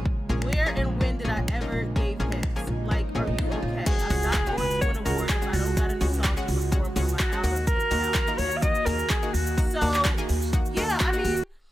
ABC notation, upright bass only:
X:1
M:4/4
L:1/16
Q:1/4=126
K:Dbmix
V:1 name="Upright bass" clef=bass
B,,,2 B,,,4 B,,,4 B,,, B,,,3 B,,,2- | B,,,2 B,,,4 B,,,4 B,,, B,,,3 B,,,2 | z2 D,,4 D,,4 D,,2 z2 D,,2- | D,,2 D,,4 D,,4 D,,2 z2 E,,2- |
E,,2 E,,4 E,,4 E,,2 z2 E,,2- | E,,2 E,,4 E,,4 E,,2 z2 E,,2 |]